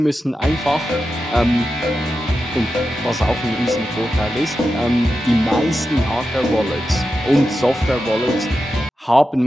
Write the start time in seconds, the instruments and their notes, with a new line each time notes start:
0.42 fingered electric bass G1, distorted electric guitar G2 D3 G3 B3 D4 G4, kick, closed hi-hat
0.66 fingered electric bass G1, closed hi-hat
0.89 fingered electric bass E2, cross-stick, closed hi-hat
1.12 closed hi-hat
1.35 fingered electric bass D2, distorted electric guitar D3 A3 D4 F#4, kick, closed hi-hat
1.59 fingered electric bass D2, closed hi-hat
1.82 fingered electric bass D#2, cross-stick, closed hi-hat
2.06 closed hi-hat
2.27 fingered electric bass E1, distorted electric guitar E2 B2 E3 G3 B3 G4, kick, closed hi-hat
2.52 fingered electric bass E1, closed hi-hat
2.75 fingered electric bass E1, cross-stick, closed hi-hat
2.97 fingered electric bass A1, closed hi-hat
3.19 fingered electric bass B1, distorted electric guitar B2 F#3 B3 D4 F#4, kick, closed hi-hat
3.44 fingered electric bass F#1, closed hi-hat
3.67 fingered electric bass F#1, cross-stick, closed hi-hat
3.89 fingered electric bass A1, closed hi-hat
4.12 fingered electric bass G1, distorted electric guitar G2 D3 G3 B3 D4 G4, kick, closed hi-hat
4.36 fingered electric bass G1, closed hi-hat
4.59 fingered electric bass E2, snare, closed hi-hat
4.81 closed hi-hat
5.05 fingered electric bass D2, distorted electric guitar D3 A3 D4 F#4, kick, closed hi-hat
5.28 fingered electric bass D2, closed hi-hat
5.51 fingered electric bass D#2, snare, closed hi-hat
5.74 closed hi-hat
5.96 fingered electric bass E1, distorted electric guitar E2 B2 E3 G3 B3 G4, kick, closed hi-hat
6.21 fingered electric bass E1, closed hi-hat
6.43 fingered electric bass E1, snare, closed hi-hat
6.66 fingered electric bass E1, closed hi-hat
6.89 fingered electric bass B1, distorted electric guitar B2 F#3 B3 D4 F#4, kick, closed hi-hat
7.12 fingered electric bass F#1, kick, closed hi-hat
7.35 fingered electric bass F#1, snare, closed hi-hat
7.59 fingered electric bass F#1, closed hi-hat
7.81 fingered electric bass G1, distorted electric guitar G2, kick, crash
8.05 distorted electric guitar E4, closed hi-hat
8.27 fingered electric bass G1, distorted electric guitar B3, snare, closed hi-hat
8.50 fingered electric bass E1, distorted electric guitar G3, kick, closed hi-hat
8.73 fingered electric bass D2, distorted electric guitar D3, kick, closed hi-hat